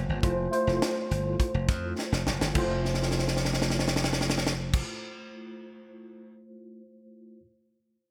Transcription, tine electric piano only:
0.00 0.25 A#3 medium
0.00 0.23 F4 medium
0.00 0.26 G4 medium
0.00 0.24 C5 medium
0.23 0.47 A3 medium
0.23 0.47 E4 medium
0.23 0.47 F4 medium
0.23 0.47 C5 medium
0.51 1.47 A3 medium
0.51 1.48 E4 medium
0.51 1.48 F4 medium
0.51 1.48 C5 medium
2.54 4.81 A3 medium
2.54 4.81 E4 medium
2.54 4.82 F4 medium
2.58 4.83 C5 medium

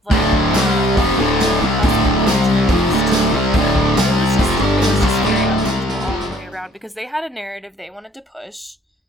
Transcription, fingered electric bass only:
0.11 0.51 D1 medium
0.54 0.94 C2 medium
0.98 1.18 F1 medium
1.18 1.59 D1 medium
1.62 1.82 C2 loud
1.83 2.23 D1 loud
2.26 2.66 C2 loud
2.68 2.89 F1 medium
2.90 3.30 D1 medium
3.33 3.53 C2 loud
3.54 3.94 D1 medium
3.98 4.37 C2 loud
4.39 4.59 F1 medium
4.60 4.99 G1 loud
5.02 5.22 C2 medium
5.22 5.63 D1 medium
5.65 6.05 C2 loud
6.08 6.27 F1 medium
6.28 6.69 G1 loud
6.69 6.91 C2 medium

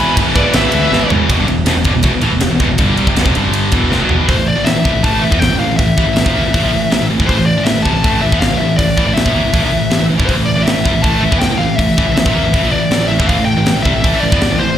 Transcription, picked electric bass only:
0.17 0.29 G#1 medium
0.36 0.48 G#1 medium
0.54 0.67 G#1 loud
0.72 0.85 D2 medium
0.92 1.04 G#1 loud
1.09 1.22 G#2 medium
1.29 1.37 E1 loud
1.38 1.47 G1 loud
1.47 1.65 E1 medium
1.65 1.75 E1 medium
1.75 1.84 E1 medium
1.85 1.94 G1 medium
1.95 2.03 E1 medium
2.04 2.12 E1 medium
2.13 2.22 E1 medium
2.22 2.31 A1 medium
2.32 2.41 E1 medium
2.41 2.50 E1 medium
2.51 2.59 E1 medium
2.60 2.69 E1 medium
2.69 2.78 E1 medium
2.79 2.96 G1 loud
2.98 3.06 C2 loud
3.07 3.15 F1 medium
3.17 3.25 E1 loud
3.26 3.34 F1 medium
3.36 3.70 G1 medium
3.72 3.90 E1 medium
3.92 4.00 F1 medium
4.02 4.10 B1 loud
4.10 4.19 E1 medium
4.20 4.28 B1 medium
4.28 4.37 A1 loud
4.38 4.55 A1 medium
4.56 4.65 A1 medium
4.66 4.74 A1 medium
4.75 4.84 A1 medium
4.85 4.93 C2 medium
4.94 5.03 A1 medium
5.04 5.21 A1 medium
5.22 5.31 A1 medium
5.32 5.40 E2 medium
5.41 5.49 A1 medium
5.50 5.59 A1 medium
5.59 5.77 A1 medium
5.79 5.96 A1 medium
5.98 6.06 A1 medium
6.07 6.16 A1 medium
6.16 6.25 A1 medium
6.26 6.34 A#1 medium
6.36 6.44 D#2 medium
6.46 6.54 A1 medium
6.54 6.63 A1 medium
6.64 6.73 A#1 medium
6.73 6.90 A1 medium
6.92 7.00 A1 medium
7.01 7.10 A1 medium
7.11 7.19 A1 medium
7.20 7.28 A1 loud
7.29 7.38 A1 loud
7.39 7.56 A1 medium
7.58 7.66 A1 medium
7.67 7.76 A1 medium
7.77 7.85 A1 medium
7.86 7.94 C2 medium
7.95 8.03 A1 medium
8.04 8.22 A1 loud
8.22 8.31 A1 medium
8.32 8.40 E2 medium
8.41 8.50 A1 medium
8.50 8.59 A1 medium
8.60 8.78 A1 medium
8.79 8.96 A1 medium
8.98 9.05 A1 medium
9.06 9.15 A1 medium
9.16 9.25 A1 medium
9.26 9.34 A#1 medium
9.35 9.43 D#2 medium
9.44 9.53 A1 medium
9.54 9.63 A1 medium
9.63 9.71 A#1 medium
9.71 9.90 A1 medium
9.91 10.00 A1 medium
10.00 10.09 A1 medium
10.10 10.19 A1 medium
10.20 10.28 A1 medium
10.29 10.38 A1 medium
10.38 10.56 A1 medium
10.57 10.66 A1 medium
10.66 10.75 A1 medium
10.76 10.85 A1 medium
10.86 10.94 C2 loud
10.95 11.03 A1 medium
11.04 11.21 A1 loud
11.23 11.32 A1 medium
11.32 11.41 E2 medium
11.42 11.50 A1 medium
11.50 11.60 A1 medium
11.61 11.78 A1 medium
11.79 11.96 A1 medium
11.98 12.06 A1 loud
12.07 12.15 A1 medium
12.16 12.25 A1 medium
12.26 12.34 A#1 medium
12.35 12.43 D#2 medium
12.44 12.53 A1 medium
12.54 12.62 A1 loud
12.62 12.71 A#1 medium
12.72 12.90 A1 medium
12.91 12.99 A1 medium
13.00 13.08 A1 medium
13.09 13.18 A1 medium
13.20 13.29 A1 loud
13.29 13.37 A1 loud
13.38 13.56 A1 medium
13.57 13.66 A1 medium
13.67 13.75 A1 medium
13.76 13.84 A1 medium
13.85 13.94 C2 medium
13.95 14.03 A1 medium
14.04 14.22 A1 medium
14.23 14.32 A1 medium
14.32 14.41 E2 medium
14.42 14.51 A1 medium
14.51 14.59 A1 medium
14.60 14.77 A1 medium

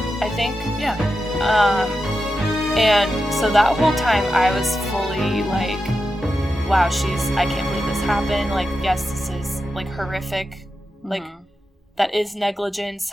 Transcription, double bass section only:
0.30 0.38 A1 medium
0.66 0.74 A1 medium
1.01 1.09 G#1 loud
1.36 1.44 G#1 medium
1.70 1.78 G#1 medium
2.05 2.13 G#1 medium
2.40 2.48 G#1 loud
2.74 2.82 G#1 medium
3.09 3.17 G#1 medium
3.44 3.52 G#1 medium
3.78 3.86 B1 loud
4.13 4.21 B1 medium
4.48 4.56 B1 medium
4.84 4.92 B1 medium
5.18 5.26 G#1 loud
5.53 5.61 G#1 medium
5.88 5.96 G#1 medium
6.23 10.13 C#2 medium

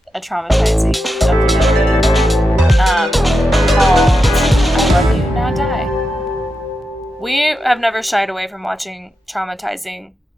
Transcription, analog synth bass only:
0.50 0.91 A1 medium
1.21 1.58 A1 medium
1.60 2.01 A1 medium
2.03 2.56 A1 medium
2.58 2.68 E2 loud
3.14 3.51 E1 loud
3.53 3.66 G#1 medium
3.68 3.78 G#1 loud
3.80 4.21 E1 loud
4.24 4.49 E1 loud
4.51 4.88 E1 loud
4.90 5.16 A1 loud

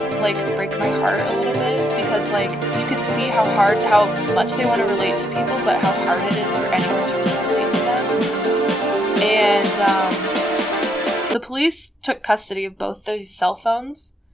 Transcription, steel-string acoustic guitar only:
0.11 0.33 D3 medium
0.11 0.33 G3 medium
0.11 0.34 C4 medium
0.11 0.34 E4 medium
0.46 0.61 D3 medium
0.46 0.61 G3 medium
0.46 0.61 C4 medium
0.46 0.61 E4 medium
0.82 1.05 D3 medium
0.82 1.05 G3 medium
0.82 1.05 C4 medium
0.82 1.05 D4 loud
1.18 1.32 D3 loud
1.18 1.32 G3 medium
1.18 1.32 C4 medium
1.18 1.33 G4 loud
1.54 1.68 D3 medium
1.54 1.68 G3 medium
1.54 1.68 C4 medium
1.54 1.68 G4 medium
1.78 1.98 D3 medium
1.78 1.98 G3 medium
1.78 1.99 C4 medium
1.78 1.99 G4 medium
2.01 2.24 D3 medium
2.01 2.24 F3 medium
2.01 2.24 A#3 medium
2.01 2.24 F4 medium
2.37 2.51 D3 medium
2.37 2.51 F3 medium
2.37 2.51 A#3 medium
2.37 2.52 F4 medium
2.73 2.95 D3 medium
2.73 2.95 F3 medium
2.73 2.96 A#3 medium
2.73 2.96 D4 loud
3.08 3.23 D3 loud
3.08 3.23 F3 medium
3.08 3.23 A#3 medium
3.08 3.23 G4 loud
3.44 3.58 D3 medium
3.44 3.58 F3 medium
3.44 3.59 A#3 medium
3.44 3.59 G4 loud
3.68 3.89 D3 medium
3.68 3.89 F3 medium
3.68 3.89 A#3 medium
3.68 3.89 G4 medium
3.92 4.14 D3 medium
3.92 4.14 F3 medium
3.92 4.15 A#3 medium
3.92 4.15 F4 medium
4.27 4.42 D3 medium
4.27 4.42 F3 medium
4.27 4.42 A#3 medium
4.27 4.42 F4 medium
4.63 4.86 D3 medium
4.63 4.86 F3 medium
4.63 4.86 A#3 medium
4.63 4.86 D4 loud
4.99 5.13 D3 medium
4.99 5.13 F3 medium
4.99 5.13 A#3 medium
4.99 5.14 G4 loud
5.35 5.45 D3 loud
5.35 5.45 F3 medium
5.35 5.46 A#3 medium
5.35 5.46 F4 loud
5.47 5.61 D3 medium
5.47 5.61 F3 medium
5.47 5.61 A#3 medium
5.47 5.61 F4 medium
5.82 6.05 C3 medium
5.82 6.05 G3 medium
5.82 6.05 A3 medium
5.82 6.05 F4 medium
6.18 6.32 C3 medium
6.18 6.32 G3 medium
6.18 6.33 A3 medium
6.18 6.33 F4 medium
6.54 6.76 C3 medium
6.54 6.76 G3 medium
6.54 6.76 A3 medium
6.54 6.77 D4 loud
6.89 7.03 C3 medium
6.89 7.04 G3 medium
6.89 7.04 A3 medium
6.89 7.04 G4 loud
7.25 7.39 C3 medium
7.25 7.39 G3 medium
7.25 7.40 A3 medium
7.25 7.40 G4 loud
7.49 7.70 C3 medium
7.49 7.70 G3 medium
7.49 7.70 A3 medium
7.49 7.70 G4 medium
7.73 7.95 C3 medium
7.73 7.95 G3 medium
7.73 7.96 A3 medium
7.73 7.96 F4 medium
8.08 8.23 C3 medium
8.08 8.23 G3 medium
8.08 8.23 A3 medium
8.08 8.23 F4 medium
8.44 8.67 C3 medium
8.44 8.67 G3 medium
8.44 8.67 A3 medium
8.44 8.67 D4 loud
8.80 8.94 C3 loud
8.80 8.94 G3 medium
8.80 8.94 A3 medium
8.80 8.95 G4 loud
9.16 9.30 C3 medium
9.16 9.30 G3 medium
9.16 9.30 A3 medium
9.16 9.30 G4 loud
9.39 9.60 C3 medium
9.39 9.60 G3 medium
9.39 9.60 A3 medium
9.39 9.61 G4 medium
9.63 9.86 D3 medium
9.63 9.86 F3 medium
9.63 9.86 A3 medium
9.63 9.86 F4 medium
9.99 10.13 D3 medium
9.99 10.13 F3 medium
9.99 10.13 A3 medium
9.99 10.14 F4 medium
10.35 10.57 D3 loud
10.35 10.57 F3 medium
10.35 10.57 A3 medium
10.35 10.58 E4 loud
10.71 10.85 D3 loud
10.71 10.85 F3 medium
10.71 10.85 A3 medium
10.71 10.85 G4 loud
11.06 11.20 D3 medium
11.06 11.20 F3 medium
11.06 11.21 A3 medium
11.06 11.21 G4 loud
11.30 11.34 D3 medium
11.30 11.34 F3 medium
11.30 11.34 A3 medium

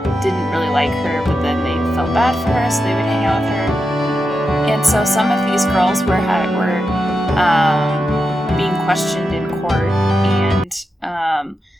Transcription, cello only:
0.05 1.22 G2 medium
1.26 2.49 E2 medium
2.47 3.68 A2 medium
3.67 4.89 D3 medium
4.87 6.07 G3 medium
6.07 7.29 F#3 medium
7.27 8.48 D3 medium
8.49 9.48 E3 medium
9.71 10.52 G2 medium
10.50 10.64 F#2 medium

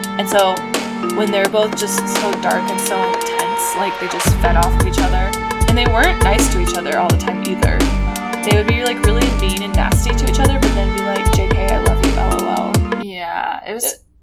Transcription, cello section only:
0.00 4.23 G3 medium
0.00 4.23 A#3 medium
0.00 1.42 A4 medium
1.44 4.24 A#4 medium
4.27 13.03 G3 medium
4.27 13.03 A#3 medium
4.27 7.09 A4 medium
7.09 9.91 D4 medium
9.92 12.73 A4 medium
12.74 13.03 F4 medium

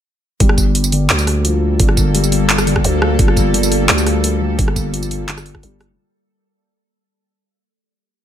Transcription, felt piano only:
0.40 0.57 G3 loud
0.92 1.43 D3 medium
1.45 1.78 F3 medium
1.80 1.96 D3 medium
2.15 2.31 G3 loud
2.67 3.18 D3 medium
3.19 3.53 F3 medium
3.54 3.71 D3 medium
3.89 4.06 G3 loud
4.41 4.92 D3 medium
4.93 5.27 F3 medium
5.28 5.45 D3 medium
5.63 5.80 G3 loud

